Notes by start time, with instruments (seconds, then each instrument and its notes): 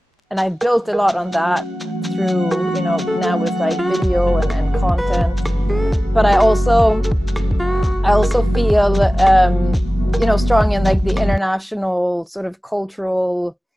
0.20 ambient pad E3 F#3 A3 C#4 F#4, synth texture F#5
0.37 shaker
0.61 low woodblock, shaker
0.93 low woodblock
1.09 shaker
1.33 shaker
1.57 shaker
1.80 shaker
2.04 shaker
2.11 ambient pad G#4
2.28 shaker
2.51 alto saxophone F#4, low woodblock, shaker
2.75 shaker
2.99 shaker
3.07 alto saxophone A4
3.23 alto saxophone A4, shaker
3.46 shaker
3.71 shaker
3.79 alto saxophone F#4
3.94 shaker
4.02 sub bass F#1, ambient pad E3 F#3 A3 C#4 F#4, kick, shaker
4.42 low woodblock, shaker
4.50 cross-stick, shaker
4.74 low woodblock
4.89 kick
4.98 alto saxophone B4
5.13 shaker
5.21 kick
5.37 shaker
5.45 cross-stick, shaker
5.69 alto saxophone A4
5.92 sub bass F#1, kick, shaker
6.33 alto saxophone F#4, low woodblock, shaker
6.40 cross-stick, shaker
6.80 kick
6.89 alto saxophone A4
7.04 alto saxophone A4, shaker
7.11 kick
7.28 shaker
7.36 cross-stick, shaker
7.51 kick
7.60 alto saxophone F#4
7.83 sub bass F#1, ambient pad B3, kick, shaker
8.23 low woodblock, shaker
8.31 cross-stick, shaker
8.55 low woodblock
8.70 kick
8.94 shaker
9.02 kick
9.18 shaker
9.27 cross-stick, shaker
9.73 sub bass F#1, kick, shaker
10.14 low woodblock, shaker
10.22 cross-stick, shaker
10.61 kick
10.85 shaker
10.93 kick
11.09 shaker
11.17 cross-stick, shaker
11.32 kick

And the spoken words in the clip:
and I built a lot on that through you know now with like video and, and content. But i also i also feel um you know strong in like the international sort of cultural